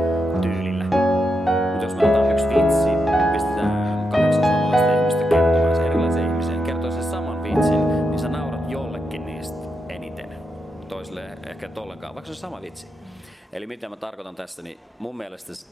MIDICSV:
0, 0, Header, 1, 2, 480
1, 0, Start_track
1, 0, Key_signature, 5, "minor"
1, 0, Tempo, 567108
1, 287, Time_signature, 3, 2, 24, 8
1, 1720, Tempo, 537634
1, 4120, Tempo, 583090
1, 4600, Tempo, 645856
1, 5080, Tempo, 752823
1, 5560, Tempo, 841515
1, 6520, Tempo, 809717
1, 7960, Tempo, 858369
1, 9374, End_track
2, 0, Start_track
2, 0, Title_t, "Grand piano"
2, 0, Program_c, 0, 0
2, 0, Control_c, 0, 64, 127
2, 0, Note_on_c, 0, 40, 54
2, 0, Note_on_c, 0, 52, 34
2, 0, Note_on_c, 0, 56, 33
2, 0, Note_on_c, 0, 59, 37
2, 0, Note_on_c, 0, 68, 33
2, 0, Note_on_c, 0, 71, 36
2, 0, Note_on_c, 0, 73, 63
2, 0, Note_on_c, 0, 75, 63
2, 0, Note_on_c, 0, 76, 51
2, 137, Note_off_c, 0, 76, 0
2, 251, Note_off_c, 0, 68, 0
2, 251, Note_off_c, 0, 71, 0
2, 259, Note_off_c, 0, 40, 0
2, 263, Note_off_c, 0, 52, 0
2, 263, Note_off_c, 0, 56, 0
2, 265, Note_off_c, 0, 59, 0
2, 285, Note_on_c, 0, 42, 49
2, 298, Control_c, 0, 64, 0
2, 299, Note_off_c, 0, 73, 0
2, 304, Note_off_c, 0, 75, 0
2, 429, Control_c, 0, 64, 127
2, 778, Note_on_c, 0, 54, 37
2, 778, Note_on_c, 0, 58, 34
2, 778, Note_on_c, 0, 73, 52
2, 778, Note_on_c, 0, 80, 78
2, 787, Note_on_c, 0, 61, 40
2, 1233, Note_off_c, 0, 73, 0
2, 1242, Note_on_c, 0, 78, 67
2, 1243, Note_on_c, 0, 70, 51
2, 1246, Note_on_c, 0, 73, 51
2, 1268, Note_off_c, 0, 80, 0
2, 1683, Note_off_c, 0, 78, 0
2, 1684, Note_off_c, 0, 70, 0
2, 1686, Note_off_c, 0, 42, 0
2, 1686, Note_off_c, 0, 73, 0
2, 1693, Note_on_c, 0, 76, 78
2, 1696, Note_off_c, 0, 54, 0
2, 1696, Note_off_c, 0, 58, 0
2, 1700, Note_off_c, 0, 61, 0
2, 1710, Note_on_c, 0, 68, 52
2, 1713, Note_on_c, 0, 73, 61
2, 1724, Note_on_c, 0, 37, 56
2, 1734, Control_c, 0, 64, 0
2, 1876, Control_c, 0, 64, 127
2, 2154, Note_off_c, 0, 76, 0
2, 2167, Note_on_c, 0, 76, 74
2, 2174, Note_off_c, 0, 73, 0
2, 2176, Note_off_c, 0, 68, 0
2, 2187, Note_on_c, 0, 73, 53
2, 2188, Note_on_c, 0, 52, 43
2, 2190, Note_on_c, 0, 68, 52
2, 2192, Note_on_c, 0, 56, 36
2, 2197, Note_on_c, 0, 61, 48
2, 2648, Note_on_c, 0, 80, 75
2, 2666, Note_off_c, 0, 76, 0
2, 2701, Note_on_c, 0, 78, 64
2, 2711, Note_off_c, 0, 80, 0
2, 2760, Note_on_c, 0, 80, 74
2, 2772, Note_off_c, 0, 78, 0
2, 2863, Note_off_c, 0, 73, 0
2, 2864, Note_off_c, 0, 68, 0
2, 2991, Note_off_c, 0, 80, 0
2, 3105, Note_off_c, 0, 37, 0
2, 3106, Note_off_c, 0, 52, 0
2, 3108, Note_off_c, 0, 56, 0
2, 3111, Note_off_c, 0, 61, 0
2, 3139, Note_on_c, 0, 44, 68
2, 3152, Control_c, 0, 64, 0
2, 3313, Control_c, 0, 64, 127
2, 3601, Note_on_c, 0, 75, 78
2, 3626, Note_on_c, 0, 51, 41
2, 3630, Note_on_c, 0, 56, 40
2, 3632, Note_on_c, 0, 59, 47
2, 3862, Note_on_c, 0, 80, 84
2, 3868, Note_off_c, 0, 75, 0
2, 4118, Note_on_c, 0, 75, 54
2, 4123, Note_on_c, 0, 71, 53
2, 4124, Note_off_c, 0, 80, 0
2, 4130, Note_on_c, 0, 78, 76
2, 4566, Note_off_c, 0, 75, 0
2, 4568, Note_off_c, 0, 44, 0
2, 4569, Note_off_c, 0, 71, 0
2, 4574, Note_off_c, 0, 51, 0
2, 4576, Note_off_c, 0, 56, 0
2, 4577, Note_off_c, 0, 59, 0
2, 4604, Note_on_c, 0, 40, 56
2, 4604, Note_on_c, 0, 71, 51
2, 4605, Note_on_c, 0, 68, 49
2, 4609, Control_c, 0, 64, 0
2, 4612, Note_on_c, 0, 76, 71
2, 4618, Note_off_c, 0, 78, 0
2, 4763, Control_c, 0, 64, 127
2, 5074, Note_on_c, 0, 52, 36
2, 5077, Note_on_c, 0, 56, 32
2, 5082, Note_on_c, 0, 59, 41
2, 5536, Note_off_c, 0, 71, 0
2, 5537, Note_off_c, 0, 68, 0
2, 5540, Note_off_c, 0, 76, 0
2, 6009, Note_on_c, 0, 32, 41
2, 6015, Note_off_c, 0, 52, 0
2, 6016, Note_off_c, 0, 56, 0
2, 6018, Note_off_c, 0, 59, 0
2, 6019, Note_off_c, 0, 40, 0
2, 6020, Note_on_c, 0, 39, 38
2, 6032, Note_on_c, 0, 51, 39
2, 6041, Note_on_c, 0, 59, 40
2, 6047, Control_c, 0, 64, 0
2, 6047, Note_on_c, 0, 80, 63
2, 6054, Note_on_c, 0, 68, 38
2, 6063, Note_on_c, 0, 75, 46
2, 6133, Control_c, 0, 64, 127
2, 8830, Note_off_c, 0, 32, 0
2, 8840, Note_off_c, 0, 39, 0
2, 8852, Note_off_c, 0, 51, 0
2, 8861, Note_off_c, 0, 59, 0
2, 8867, Note_off_c, 0, 80, 0
2, 8873, Note_off_c, 0, 68, 0
2, 8883, Note_off_c, 0, 75, 0
2, 9374, End_track
0, 0, End_of_file